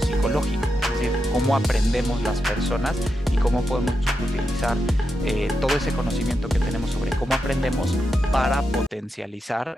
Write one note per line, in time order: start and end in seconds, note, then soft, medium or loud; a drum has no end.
0.00 0.31 G#1 loud
0.00 0.31 G#3 medium
0.00 0.31 B3 medium
0.00 0.31 D#4 medium
0.00 0.31 F#4 medium
0.00 1.60 G#4 medium
0.00 0.21 A#4 loud
0.00 0.31 A#4 medium
0.00 1.61 F#5 medium
0.00 1.61 G#5 medium
0.00 1.60 A#5 medium
0.00 kick loud
0.00 closed hi-hat medium
0.00 ride soft
0.13 cross-stick medium
0.23 0.36 C#5 loud
0.23 closed hi-hat medium
0.33 0.61 G#1 loud
0.33 0.61 G#3 medium
0.33 0.61 B3 medium
0.33 0.61 D#4 medium
0.33 0.61 F#4 medium
0.33 0.61 A#4 medium
0.43 closed hi-hat medium
0.63 0.92 G#1 loud
0.63 0.76 G#3 medium
0.63 0.76 B3 medium
0.63 0.76 D#4 medium
0.63 0.76 F#4 medium
0.63 1.02 A#4 loud
0.63 0.76 C#5 loud
0.63 kick medium
0.63 cross-stick medium
0.63 closed hi-hat medium
0.83 clap loud
0.83 closed hi-hat medium
0.83 ride soft
0.94 1.22 G#1 medium
0.94 1.22 G#3 medium
0.94 1.22 B3 medium
0.94 1.22 D#4 medium
0.94 1.22 F#4 medium
0.94 1.22 C#5 loud
1.04 1.61 A#4 loud
1.04 closed hi-hat medium
1.14 cross-stick medium
1.24 1.32 G#1 loud
1.24 1.32 G#3 loud
1.24 1.32 B3 medium
1.24 1.32 D#4 medium
1.24 1.32 F#4 medium
1.24 1.32 B4 loud
1.24 closed hi-hat medium
1.35 1.42 G#1 loud
1.35 1.42 G#3 medium
1.35 1.42 B3 medium
1.35 1.42 D#4 medium
1.35 1.42 F#4 medium
1.35 1.42 B4 loud
1.35 closed hi-hat medium
1.39 closed hi-hat medium
1.44 1.63 G#2 loud
1.44 1.62 G#3 medium
1.44 1.62 B3 medium
1.44 1.62 D#4 medium
1.44 1.62 F#4 medium
1.44 1.62 G#4 loud
1.44 closed hi-hat medium
1.64 1.93 F#1 loud
1.64 1.93 F#3 medium
1.64 1.93 A#3 medium
1.64 1.93 C#4 medium
1.64 1.93 F4 medium
1.64 1.93 A#4 medium
1.64 kick loud
1.64 closed hi-hat medium
1.64 crash loud
1.64 ride soft
1.75 cross-stick medium
1.85 closed hi-hat medium
1.95 2.23 F#1 loud
1.95 2.23 F#3 medium
1.95 2.23 A#3 medium
1.95 2.23 C#4 medium
1.95 2.23 F4 medium
1.95 2.23 A#4 medium
2.05 closed hi-hat medium
2.25 2.54 F#1 loud
2.25 2.38 F#3 loud
2.25 2.38 A#3 medium
2.25 2.38 C#4 medium
2.25 2.38 F4 medium
2.25 2.38 D#5 loud
2.25 cross-stick medium
2.25 closed hi-hat medium
2.46 clap loud
2.46 closed hi-hat medium
2.56 2.84 F#1 loud
2.56 2.84 F#3 medium
2.56 2.84 A#3 medium
2.56 2.84 C#4 medium
2.56 2.84 F4 medium
2.56 2.84 D#5 loud
2.66 closed hi-hat medium
2.86 2.95 F#1 loud
2.86 2.94 F#3 medium
2.86 2.94 A#3 medium
2.86 2.94 C#4 medium
2.86 2.94 F4 medium
2.86 2.94 C#5 loud
2.86 closed hi-hat medium
2.97 3.04 F#1 loud
2.97 3.04 F#3 medium
2.97 3.04 A#3 medium
2.97 3.04 C#4 medium
2.97 3.04 F4 medium
2.97 3.04 C#5 loud
2.97 closed hi-hat medium
3.02 closed hi-hat medium
3.06 3.25 F#1 loud
3.06 3.24 F#3 medium
3.06 3.24 A#3 medium
3.06 3.24 C#4 medium
3.06 3.24 F4 medium
3.06 3.24 G#4 loud
3.06 kick medium
3.06 closed hi-hat medium
3.27 3.55 F#1 loud
3.27 3.55 F#3 medium
3.27 3.55 A#3 medium
3.27 3.55 C#4 medium
3.27 3.55 F4 medium
3.27 3.55 A#4 medium
3.27 kick loud
3.27 closed hi-hat medium
3.27 ride soft
3.37 cross-stick medium
3.47 closed hi-hat medium
3.58 3.86 F#1 loud
3.58 3.85 F#3 medium
3.58 3.85 A#3 medium
3.58 3.85 C#4 medium
3.58 3.85 F4 medium
3.58 3.85 A#4 medium
3.67 closed hi-hat medium
3.87 4.16 F#1 loud
3.87 4.00 F#3 medium
3.87 4.00 A#3 medium
3.87 4.00 C#4 medium
3.87 4.00 F4 medium
3.87 4.00 D#5 loud
3.87 kick medium
3.87 cross-stick medium
3.87 closed hi-hat medium
4.08 clap loud
4.08 closed hi-hat medium
4.18 4.46 F#1 loud
4.18 4.46 F#3 medium
4.18 4.46 A#3 medium
4.18 4.46 C#4 medium
4.18 4.46 F4 medium
4.18 4.46 D#5 loud
4.28 closed hi-hat medium
4.39 cross-stick medium
4.48 4.57 F#1 loud
4.48 4.56 F#3 medium
4.48 4.56 A#3 medium
4.48 4.56 C#4 medium
4.48 4.56 F4 medium
4.48 4.56 C#5 loud
4.48 closed hi-hat medium
4.59 4.67 F#1 loud
4.59 4.66 F#3 medium
4.59 4.66 A#3 medium
4.59 4.66 C#4 medium
4.59 4.66 F4 medium
4.59 4.66 C#5 loud
4.59 closed hi-hat medium
4.64 closed hi-hat medium
4.68 4.87 F#1 loud
4.68 4.86 F#3 medium
4.68 4.86 A#3 medium
4.68 4.86 C#4 medium
4.68 4.86 F4 medium
4.68 4.86 G#4 loud
4.68 closed hi-hat medium
4.89 5.18 F1 loud
4.89 5.17 F3 medium
4.89 5.17 B3 medium
4.89 5.17 C#4 medium
4.89 5.17 D#4 medium
4.89 5.17 A#4 medium
4.89 kick loud
4.89 closed hi-hat medium
4.89 ride soft
4.99 cross-stick medium
5.09 closed hi-hat medium
5.20 5.48 F1 loud
5.20 5.47 F3 medium
5.20 5.47 B3 medium
5.20 5.47 C#4 medium
5.20 5.47 D#4 medium
5.20 5.47 A#4 medium
5.29 closed hi-hat medium
5.50 5.78 F1 loud
5.50 5.62 F3 loud
5.50 5.62 B3 medium
5.50 5.62 C#4 medium
5.50 5.62 D#4 medium
5.50 5.62 C#5 loud
5.50 cross-stick medium
5.50 closed hi-hat medium
5.70 clap loud
5.70 closed hi-hat medium
5.80 6.08 F1 medium
5.80 6.08 F3 medium
5.80 6.08 B3 medium
5.80 6.08 C#4 medium
5.80 6.08 D#4 medium
5.80 6.08 C#5 loud
5.90 closed hi-hat medium
6.10 6.19 F1 loud
6.10 6.19 F3 medium
6.10 6.18 B3 medium
6.10 6.19 C#4 medium
6.10 6.19 D#4 medium
6.10 6.19 B4 loud
6.10 closed hi-hat medium
6.21 6.29 F1 loud
6.21 6.28 F3 medium
6.21 6.28 B3 medium
6.21 6.28 C#4 medium
6.21 6.28 D#4 medium
6.21 6.28 B4 loud
6.21 closed hi-hat soft
6.26 closed hi-hat medium
6.31 6.49 F1 loud
6.31 6.49 F3 medium
6.31 6.49 B3 medium
6.31 6.49 C#4 medium
6.31 6.49 D#4 medium
6.31 6.49 G#4 loud
6.31 kick medium
6.31 closed hi-hat medium
6.51 6.80 F1 loud
6.51 6.79 F3 medium
6.51 6.79 B3 medium
6.51 6.79 C#4 medium
6.51 6.79 D#4 medium
6.51 6.79 A#4 medium
6.51 kick loud
6.51 closed hi-hat medium
6.51 ride soft
6.62 cross-stick medium
6.71 closed hi-hat medium
6.82 7.10 F1 loud
6.82 7.09 F3 medium
6.82 7.09 B3 medium
6.82 7.09 C#4 medium
6.82 7.09 D#4 medium
6.82 7.09 A#4 medium
6.92 closed hi-hat medium
7.12 7.41 F1 loud
7.12 7.25 F3 medium
7.12 7.25 B3 medium
7.12 7.25 C#4 medium
7.12 7.25 D#4 medium
7.12 7.25 C#5 loud
7.12 kick medium
7.12 cross-stick medium
7.12 closed hi-hat medium
7.32 clap loud
7.32 closed hi-hat medium
7.43 7.71 F1 loud
7.43 7.70 F3 medium
7.43 7.70 B3 medium
7.43 7.70 C#4 medium
7.43 7.70 D#4 medium
7.43 7.70 C#5 loud
7.52 closed hi-hat medium
7.63 cross-stick medium
7.73 7.81 F1 loud
7.73 7.81 F3 medium
7.73 7.81 B3 medium
7.73 7.81 C#4 medium
7.73 7.81 D#4 medium
7.73 7.81 B4 loud
7.73 closed hi-hat medium
7.83 7.94 F2 loud
7.83 7.91 F3 medium
7.83 7.91 B3 medium
7.83 7.91 C#4 medium
7.83 7.91 D#4 medium
7.83 7.91 B4 loud
7.83 closed hi-hat soft
7.88 closed hi-hat medium
7.93 8.11 A#1 loud
7.93 8.11 G#3 medium
7.93 8.11 A#3 medium
7.93 8.11 D#4 medium
7.93 8.11 F4 medium
7.93 8.11 G#4 loud
7.93 closed hi-hat medium
8.13 8.42 A#1 loud
8.13 8.41 G#3 medium
8.13 8.41 A#3 medium
8.13 8.42 D#4 medium
8.13 8.41 F4 medium
8.13 8.41 A#4 medium
8.13 8.42 D#5 loud
8.13 kick loud
8.13 closed hi-hat medium
8.13 ride medium
8.24 cross-stick medium
8.33 closed hi-hat medium
8.44 8.72 A#1 loud
8.44 8.72 G#3 medium
8.44 8.72 A#3 medium
8.44 8.72 D#4 medium
8.44 8.72 F4 medium
8.44 8.72 A#4 medium
8.44 8.57 F5 loud
8.54 closed hi-hat medium
8.74 8.87 A#1 loud
8.74 8.87 G#3 medium
8.74 8.87 A#3 medium
8.74 8.87 D#4 medium
8.74 8.87 F4 medium
8.74 8.87 D#5 loud
8.74 cross-stick medium
8.74 closed hi-hat medium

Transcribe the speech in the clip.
psicológico, es decir, cómo aprendemos las personas y cómo podemos utilizar eh, todo ese conocimiento que tenemos sobre cómo aprendemos para potencializar